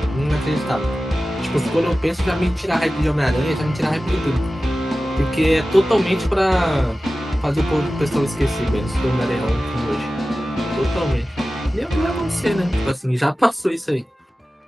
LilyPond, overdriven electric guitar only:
\new Staff \with { instrumentName = "Overdriven electric guitar" } { \clef bass \time 4/4 \key a \minor \tempo 4 = 111 <a, e>8 <c g c'>4. <a, e a>8 <b, fis b>8 <a, e a>8 r8 | <a, e a>8 r8 <d a d'>8 r8 <f c' f'>8 <a, e>8 <a, e>8 <a, e a>8 | <a, e>8 <c g c'>4. <a, e a>8 <b, fis b>8 <a, e a>8 r8 | <a, e a>8 r8 <d a d'>8 r8 <f c' f'>8 <a, e>8 <a, e>8 <a, e a>8 |
<a, e>8 <c g c'>4 <d a d'>2 <a, e a>8 | <a, e a>8 r8 <d a d'>8 r8 <f c' f'>8 <a, e>8 <a, e>8 <a, e a>8 | }